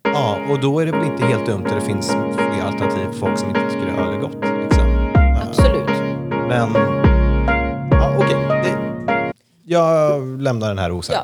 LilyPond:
<<
  \new Staff \with { instrumentName = "Steel pan" } { \time 4/4 \key bes \minor \tempo 4 = 103 r1 | r1 | r8. f''16 r8 des''16 r4. r16 des''16 r16 | r8. f''16 r8 des''16 r16 des''16 r16 ees''16 r8. f''16 r16 | }
  \new Staff \with { instrumentName = "Grand piano" } { \time 4/4 \key bes \minor <aes des' bes'>4 r8 <aes des' bes'>16 r16 <aes des' bes'>16 r8 <aes des' bes'>8. <aes des' bes'>8 | <aes des' bes'>8. <aes des' bes'>16 r8 <aes des' bes'>16 r16 <aes des' bes'>8. <aes des' bes'>16 r8 <aes des' bes'>16 r16 | <aes des' bes'>4 r8 <aes des' bes'>16 r16 <aes des' bes'>16 r8 <aes des' bes'>8. <aes des' bes'>8 | <aes des' bes'>8. <aes des' bes'>16 r8 <aes des' bes'>16 r16 <aes des' bes'>8. <aes des' bes'>16 r8 <aes des' bes'>16 r16 | }
  \new Staff \with { instrumentName = "Ambient pad" } { \time 4/4 \key bes \minor << { <aes bes des' bes'>1~ | <aes bes des' bes'>1 | <des f aes f'>1~ | <des f aes f'>1 | } \\ { f'1 | ees'1 | bes1~ | bes1 | } >> }
  \new Staff \with { instrumentName = "808-style bass" } { \clef bass \time 4/4 \key bes \minor r1 | r1 | bes,,8. c,8 r16 bes,,16 r2 r16 | bes,,8. c,8 r16 bes,,16 r2 r16 | }
>>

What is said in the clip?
Ja, och då är det väl inte helt dumt att det finns fler alternativ för folk som inte tycker öl är gott. Liksom. Absolut. Men, ja okej. Det- Jag lämnar den här osagt.